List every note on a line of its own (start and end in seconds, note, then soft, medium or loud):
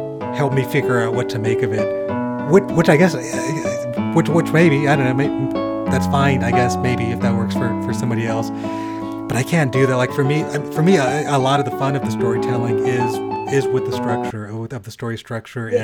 0.00 0.16 C#3 medium
0.00 0.20 E4 medium
0.00 0.20 A4 medium
0.00 0.20 E5 medium
0.21 2.06 B2 medium
0.52 1.12 D4 medium
0.82 1.44 G4 medium
1.13 2.09 D4 medium
1.45 2.09 G4 medium
1.78 2.10 D5 medium
2.08 3.93 B2 medium
2.39 3.00 D4 medium
2.70 3.32 E4 medium
3.01 3.97 D4 medium
3.33 3.65 E4 medium
3.65 3.97 D5 medium
3.97 5.83 A2 medium
4.30 4.92 C#4 medium
4.61 5.23 E4 medium
4.93 5.87 C#4 medium
5.24 5.87 E4 medium
5.55 5.87 C#5 medium
5.86 7.16 F#2 medium
6.20 6.85 D4 medium
6.52 7.07 F#4 medium
6.86 7.21 D4 medium
7.20 7.90 G2 medium
7.55 7.88 D4 medium
7.55 7.89 E4 medium
7.90 10.03 A2 medium
8.27 9.00 C#4 medium
8.64 9.37 E4 medium
9.01 10.08 C#4 medium
9.38 10.08 E4 medium
9.74 10.09 C#5 medium
10.08 11.99 D3 medium
10.25 10.74 F#4 soft
10.40 11.39 D4 medium
10.58 10.91 D5 soft
10.75 11.71 F#4 medium
10.91 11.07 F#5 medium
11.07 11.24 G5 medium
11.25 11.40 F#5 soft
11.40 11.54 G5 soft
11.55 12.03 F#5 soft
11.72 12.03 F#4 soft
11.87 12.03 D5 soft
12.02 13.87 A2 medium
12.19 12.68 G4 medium
12.36 13.29 C#4 medium
12.54 13.46 C#5 medium
12.69 13.61 G4 medium
12.85 13.00 G5 medium
13.00 13.13 A5 medium
13.14 13.31 G5 medium
13.31 13.47 A5 medium
13.47 13.93 G5 medium
13.62 13.92 G4 medium
13.77 13.92 C#5 medium
13.92 14.30 B2 medium
14.09 14.30 F#4 medium
14.24 14.30 D4 medium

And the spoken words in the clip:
help me figure out what to make of it. Which which I guess uh, which which maybe I don't know maybe, that's fine I guess maybe if that works for for somebody else. But I can't do that. Like for me, for me, a, a lot of the fun of the storytelling is is with the structure of the story structure yeah.